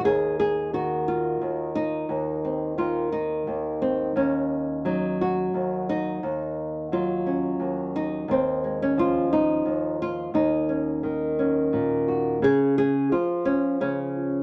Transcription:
Already playing: D#3
0.04 D#2 G#4
0.40 G#4
0.73 D#3 F#4
1.08 F4
1.41 D#2
1.75 D#4
2.09 D#2
2.45 C4
2.78 D#3 F4
3.12 D#4
3.47 D#2
3.82 C4
4.16 D#2 C#4
4.85 F#3 D#4
5.21 F#4
5.54 D#2
5.89 D#4
6.23 D#2
6.92 F#3 F4
7.26 C#4
7.60 D#2
7.96 D#4
8.28 D#2 C4
8.64 G#3
8.82 C#4
8.97 F3 F4
9.33 D#4
9.66 D#2
10.02 F4
10.34 D#2 D#4
10.69 C#4
11.03 D#3
11.39 C#4
11.73 A#2
12.08 F#4
12.42 C#3 G#4
12.78 G#4
13.12 F3 F4
13.45 C#4
13.80 C#3 C#4

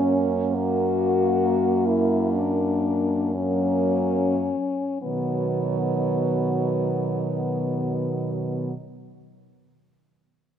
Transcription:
Already playing: F#2 A#3 C#4
0.54 A#3 F#4
1.87 E4
2.34 D4
3.34 F#3 A#3 C#4
5.02 B2 D#3 F#3 B3

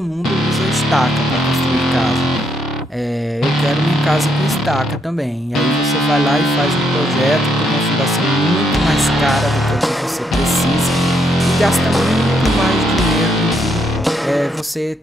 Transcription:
0.25 D2 A2 D3
1.31 F2 C3 F3
2.36 D2 A2
3.42 D2 A2 D3
4.49 D2 A2
5.55 D3 A3 D4
6.60 F2 C3 F3
7.14 D2 A2 D3
7.66 A2 E3 A3
8.20 G2 D3 G3
8.72 D1 D2 A2 D3, kick, crash
8.77 A2
9.26 D1 D2 A2, open hi-hat
9.81 snare, open hi-hat
10.31 F1 F2 C3 F3, kick, open hi-hat
10.87 open hi-hat
11.40 open hi-hat
11.69 snare
11.92 snare, open hi-hat
12.44 D1 D2 A2 D3, kick, open hi-hat
12.98 A1 A2 E3 A3, kick, open hi-hat
13.51 D1 D2 A2, open hi-hat
14.04 snare, open hi-hat
14.57 open hi-hat

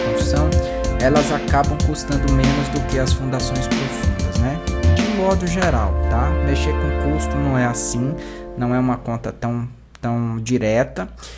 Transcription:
Already playing: A3 D4 F4 C5
0.20 D2, kick, closed hi-hat
0.36 D2 C4 F4 C5, closed hi-hat
0.52 C4, kick, closed hi-hat
0.84 F1, closed hi-hat
1.00 F1, closed hi-hat
1.16 snare, closed hi-hat
1.48 F1, kick, closed hi-hat
1.64 F1, kick, closed hi-hat
1.80 kick, closed hi-hat
2.12 F1, closed hi-hat
2.28 F1, closed hi-hat
2.44 snare, closed hi-hat
2.60 snare
2.76 F1, closed hi-hat
2.92 F1, closed hi-hat
3.07 D5, kick, closed hi-hat
3.40 F1, closed hi-hat
3.56 F1, closed hi-hat
3.71 snare, closed hi-hat
4.03 F1, kick, closed hi-hat
4.19 F1, kick, closed hi-hat
4.35 kick, closed hi-hat
4.67 C2, closed hi-hat
4.83 F2, snare, closed hi-hat
4.99 snare, closed hi-hat
5.31 F1, kick, closed hi-hat
5.47 F1, closed hi-hat
5.63 D2 A3 D4 F4 C5, kick, clap

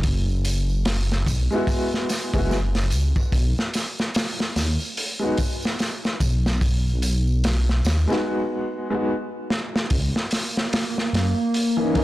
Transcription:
Already playing: F#1
0.03 kick, open hi-hat, tambourine
0.28 tambourine
0.45 open hi-hat, tambourine
0.70 tambourine
0.85 snare, open hi-hat, tambourine
1.11 snare, tambourine
1.26 B1, kick, open hi-hat, tambourine
1.51 G#3 B3 E4, tambourine
1.55 F#4
1.67 kick, open hi-hat, tambourine
1.93 snare, tambourine
2.09 snare, open hi-hat, tambourine
2.34 F#1 G#3 B3 E4, kick, open hi-hat, tambourine
2.38 F#4
2.51 snare, tambourine
2.75 snare, open hi-hat, tambourine
2.90 C#2, open hi-hat, tambourine
3.16 kick, tambourine
3.32 B1, kick, open hi-hat, tambourine
3.58 snare, tambourine
3.74 snare, open hi-hat, tambourine
3.99 snare, tambourine
4.14 snare, open hi-hat, tambourine
4.39 snare, tambourine
4.56 D#2, snare, open hi-hat, tambourine
4.80 tambourine
4.97 open hi-hat, tambourine
5.19 G#3 B3 D#4 F#4, tambourine
5.37 kick, open hi-hat, tambourine
5.63 snare, tambourine
5.79 snare, open hi-hat, tambourine
6.04 snare, tambourine
6.20 B1, kick, open hi-hat, tambourine
6.46 snare, tambourine
6.61 kick, open hi-hat, tambourine
6.87 tambourine
7.02 open hi-hat, tambourine
7.28 tambourine
7.44 snare, open hi-hat, tambourine
7.69 snare, tambourine
7.84 D#2, snare, open hi-hat, tambourine
8.07 G#3 B3 D#4, snare, tambourine
8.12 F#4
8.90 G#3 B3 D#4 F#4
9.50 snare
9.76 snare
9.90 C#2 A#3, kick, open hi-hat
10.16 snare
10.31 snare, open hi-hat
10.57 snare
10.73 snare, open hi-hat
10.98 snare
11.13 F#2, snare, open hi-hat
11.54 open hi-hat
11.77 E3 A#3 C#4
11.81 D#4
11.94 E3 A#3 C#4 D#4, kick, open hi-hat

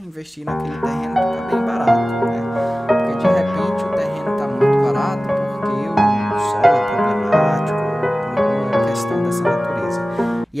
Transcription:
0.47 D#2
0.83 A#3
1.16 C#5 F#5
1.52 A#3
1.87 A#2 F5
2.22 A#3
2.56 C#5
2.89 A#3 D#5
3.24 F#2 C#5
3.58 G#3
3.93 C#5
4.27 G#3
4.60 C#3 G#4
4.95 G#3
5.29 C#5
5.63 G#3
5.97 G#2 G#5
6.31 G#3
6.64 B4 F5
6.98 G#3
7.32 D#3 D#5
7.68 G#3
8.03 B4
8.37 G#3 C#5
8.73 A#2 C#5
9.11 F3
9.45 A#4 D5
9.82 F3
10.19 A#3

